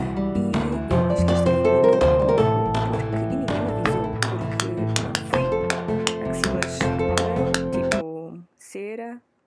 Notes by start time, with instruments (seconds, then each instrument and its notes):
Already playing: upright bass C2, nylon-string guitar E3 E4 F#4
0.17 nylon-string guitar G3
0.35 upright bass G2, cajon slap
0.53 upright bass D2, nylon-string guitar D3, cajon slap
0.72 nylon-string guitar E3
0.90 upright bass F2, nylon-string guitar F3, cajon bass
1.09 nylon-string guitar D5, cajon slap
1.18 upright bass F2
1.28 nylon-string guitar D5, cajon slap
1.45 nylon-string guitar C4 C5, cajon bass
1.64 nylon-string guitar C3 A4, cajon slap
1.83 upright bass C2, nylon-string guitar A#4
1.93 nylon-string guitar C5
2.01 upright bass D2, nylon-string guitar F3 C5, cajon slap
2.20 nylon-string guitar G3
2.29 nylon-string guitar A#4
2.38 upright bass A1, nylon-string guitar A2 A4, cajon bass
2.57 cajon slap
2.66 upright bass A1
2.75 cajon slap
2.93 nylon-string guitar E3, cajon bass
3.12 nylon-string guitar A2, cajon slap
3.30 upright bass E1, cajon slap
3.48 upright bass G1, nylon-string guitar D4, cajon slap
3.67 upright bass A1, nylon-string guitar A4
3.85 upright bass A1, nylon-string guitar A2 E3 A3 D4 A4, cajon bass
4.04 nylon-string guitar E4, cajon slap
4.13 upright bass A2
4.22 cajon slap, clap
4.41 upright bass A1, nylon-string guitar E3, cajon bass
4.60 cajon slap, clap
4.77 upright bass A1, nylon-string guitar A2
4.96 upright bass E2, cajon slap, clap
5.06 upright bass F#1
5.15 clap
5.33 upright bass F1, nylon-string guitar F3 C5, cajon bass
5.52 nylon-string guitar A4, cajon slap
5.61 upright bass F2
5.70 cajon slap, clap
5.88 upright bass F1, nylon-string guitar A3 C5, cajon bass
6.07 nylon-string guitar C5, clap
6.25 upright bass F1, nylon-string guitar C3
6.44 upright bass C2, cajon bass, cajon slap, clap
6.54 upright bass F1
6.63 clap
6.80 upright bass F1, nylon-string guitar F3 C4 F4 A4 C5, cajon bass
6.99 nylon-string guitar A4, cajon slap
7.08 upright bass F2
7.18 nylon-string guitar F4, cajon slap, clap
7.36 upright bass F1, nylon-string guitar C4 A4, cajon bass
7.54 cajon slap, clap
7.73 upright bass F1, nylon-string guitar C3
7.91 upright bass C2, nylon-string guitar G3 E5, cajon slap, clap